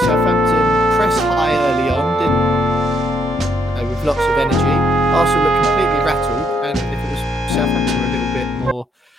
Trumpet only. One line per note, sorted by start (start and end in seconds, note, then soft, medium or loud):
0.00 0.10 B4 medium
0.09 1.22 A4 medium
1.20 1.93 F4 medium
1.96 3.39 A4 medium
4.18 4.46 A#4 medium
4.50 4.56 G4 medium
4.54 6.76 G#4 loud
8.67 8.71 C5 medium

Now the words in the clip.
Southampton pressed high early on, didn't they? With lots of energy. Arsenal looked completely rattled, and if it was Southampton were a little bit more